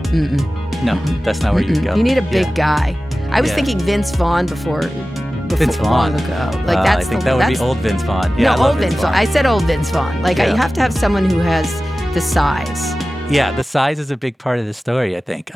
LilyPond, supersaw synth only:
\new Staff \with { instrumentName = "Supersaw synth" } { \time 4/4 \key ees \minor \tempo 4 = 88 r1 | r1 | aes'4. ges'8 ges'4. f'8 | ees'4 g'4 bes'4. r8 |
aes'4. ges'8 ges'4. f'8 | }